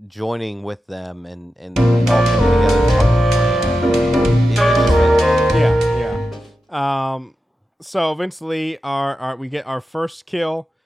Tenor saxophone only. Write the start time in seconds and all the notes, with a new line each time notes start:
2.08 F3
2.38 D3
2.89 D#3
3.01 F3
4.57 G#3
4.88 D#3
5.19 D#3
5.50 D#3